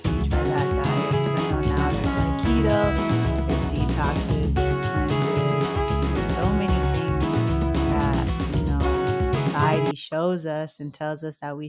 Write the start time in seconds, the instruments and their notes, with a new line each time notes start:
0.04 fingered electric bass C#2, clean electric guitar E3 B3 F#4, reed electric piano F#3 B3 E4 G#4, muted clean electric guitar stroke, kick, closed hi-hat, shekere
0.18 fingered electric bass C#2, closed hi-hat, high conga, shekere
0.31 clean electric guitar E3 B3 D#4, trumpet C#4, horn section F#4, kick, closed hi-hat, high conga, shekere
0.44 clean electric guitar C#3, reed electric piano F#3 B3 E4 G#4, snare, closed hi-hat, shekere
0.58 snare, closed hi-hat, shekere
0.71 kick, high conga, shekere
0.84 fingered electric bass C#3, clean electric guitar D#3 B3 D#4 F#4, trumpet E4, horn section G#4, muted clean electric guitar stroke, open hi-hat, high conga, low conga, shekere
0.97 reed electric piano F#3 B3 E4 G#4, clean electric guitar B3 D#4 F#4, snare, shekere
1.11 fingered electric bass C#3, clean electric guitar E3, trumpet E4, horn section G#4, closed hi-hat, shekere
1.24 closed hi-hat, high conga, shekere
1.37 clean electric guitar E3 B3 D#4 F#4, snare, closed hi-hat, low conga, shekere
1.50 clean electric guitar C#3, trumpet C#4, horn section F#4, muted fingered electric bass stroke, kick, closed hi-hat
1.55 shekere
1.63 fingered electric bass C#2, closed hi-hat, high conga, low conga, shekere
1.76 reed electric piano F#3 B3 E4 G#4, trumpet C#4, horn section F#4, snare, closed hi-hat, shekere
1.90 fingered electric bass G#1, clean electric guitar E3 B3 D#4 F#4, closed hi-hat, high conga, low conga, shekere
2.04 trumpet G#3, horn section C#4, kick, snare, closed hi-hat, shekere
2.17 fingered electric bass C#2, clean electric guitar E3, kick, closed hi-hat, shekere
2.34 shekere
2.43 fingered electric bass C#2, clean electric guitar E3 B3 D#4 F#4, trumpet B3, horn section E4, kick, closed hi-hat, high conga, shekere
2.56 clean electric guitar C#3, snare, shekere
2.70 closed hi-hat, shekere
2.83 fingered electric bass C#2, kick, high conga, shekere
2.96 clean electric guitar D#3 E3 B3 D#4 F#4, reed electric piano F#3 B3 E4 G#4, trombone section B3, open hi-hat, high conga, low conga, shekere
3.10 fingered electric bass A#2, clean electric guitar B3 D#4 F#4, snare, shekere
3.22 fingered electric bass C#2, clean electric guitar E3, trombone section G#3, closed hi-hat, shekere
3.36 closed hi-hat, high conga
3.41 shekere
3.49 fingered electric bass C#2, reed electric piano F#3 B3 E4 G#4, trombone section B3, clean electric guitar B3 D#4 F#4, muted clean electric guitar stroke, snare, closed hi-hat, low conga, shekere
3.62 fingered electric bass C#2, clean electric guitar C#3, kick, snare, closed hi-hat
3.66 shekere
3.75 fingered electric bass B1, trombone section B3, closed hi-hat, high conga, shekere
3.89 snare, closed hi-hat, shekere
4.03 clean electric guitar E3 B3 D#4 F#4, trombone section G#3, kick, closed hi-hat, high conga, low conga, shekere
4.16 kick, snare, shekere
4.28 fingered electric bass C#2, clean electric guitar E3, reed electric piano F#3 B3 E4 G#4, kick, closed hi-hat, shekere
4.43 fingered electric bass C#2, closed hi-hat, high conga, shekere
4.56 clean electric guitar E3 B3 F#4, trumpet C#4, horn section F#4, kick, closed hi-hat, high conga, shekere
4.70 clean electric guitar C#3, reed electric piano F#3 B3 E4 G#4, closed hi-hat, shekere
4.83 closed hi-hat, shekere
4.96 kick, high conga, shekere
5.08 fingered electric bass C#3, clean electric guitar D#3 E3 B3 D#4 F#4, trumpet E4, horn section G#4, open hi-hat, high conga, low conga, shekere
5.22 reed electric piano F#3 B3 E4 G#4, clean electric guitar B3 D#4, snare, shekere
5.35 fingered electric bass C#3, clean electric guitar E3, closed hi-hat, shekere
5.48 closed hi-hat, high conga, shekere
5.61 clean electric guitar E3 B3 D#4 F#4, snare, closed hi-hat, low conga, shekere
5.75 clean electric guitar C#3, trumpet E4, horn section G#4, muted fingered electric bass stroke, kick, closed hi-hat, shekere
5.88 fingered electric bass C#2, closed hi-hat, high conga, shekere
6.02 reed electric piano F#3 B3 E4 G#4, snare, closed hi-hat, shekere
6.15 fingered electric bass G#1, clean electric guitar E3 B3 D#4, trumpet C#4, horn section F#4, closed hi-hat, high conga, low conga, shekere
6.29 kick, snare, closed hi-hat, shekere
6.42 fingered electric bass C#2, clean electric guitar E3, kick, closed hi-hat, shekere
6.56 high conga, shekere
6.68 fingered electric bass C#2, clean electric guitar E3 B3 D#4 F#4, kick, snare, closed hi-hat, high conga, shekere
6.82 clean electric guitar C#3 D#4 F#4, snare, shekere
6.94 closed hi-hat, shekere
7.08 fingered electric bass C#2, kick, high conga, shekere
7.20 clean electric guitar D#3 E3 B3 D#4 F#4, reed electric piano F#3 B3 E4 G#4, trumpet B3, horn section E4, open hi-hat, high conga, low conga, shekere
7.33 fingered electric bass A#2, clean electric guitar B3 D#4 F#4, snare, shekere
7.47 fingered electric bass C#2, clean electric guitar E3, closed hi-hat, shekere
7.61 closed hi-hat, high conga, shekere
7.74 fingered electric bass C#2, clean electric guitar E3 D#4 F#4, reed electric piano F#3 B3 E4 G#4, trumpet B3, horn section E4, snare, closed hi-hat, low conga, shekere
7.87 fingered electric bass C#2, clean electric guitar C#3, kick, snare, closed hi-hat, high conga, shekere
7.96 closed hi-hat, high conga
8.01 fingered electric bass B1, shekere
8.06 high conga
8.13 snare, closed hi-hat, low conga, shekere
8.27 clean electric guitar E3 B3 F#4, muted clean electric guitar stroke, kick, closed hi-hat, shekere
8.40 kick, snare, low conga, shekere
8.50 fingered electric bass C#2, reed electric piano B3 E4, kick, closed hi-hat, low conga
8.54 clean electric guitar E3, reed electric piano F#3 A#4, shekere
8.67 fingered electric bass C#2, closed hi-hat, high conga, shekere
8.80 clean electric guitar E3 B3 D#4 F#4, trumpet C#4, horn section F#4, kick, snare, closed hi-hat, high conga, shekere
8.94 clean electric guitar C#3 B3 D#4 F#4, reed electric piano F#3 B3 E4 G#4, closed hi-hat, shekere
9.07 closed hi-hat, shekere
9.20 kick, high conga, shekere
9.33 fingered electric bass C#3, clean electric guitar D#3 E3 B3 D#4 F#4, trumpet E4, horn section G#4, open hi-hat, high conga, low conga, shekere
9.47 reed electric piano F#3 B3 E4 G#4, snare, shekere
9.59 fingered electric bass C#3, clean electric guitar E3, trumpet E4, horn section G#4, closed hi-hat, shekere
9.73 closed hi-hat, high conga, shekere
9.86 clean electric guitar E3 B3 D#4, snare, closed hi-hat, shekere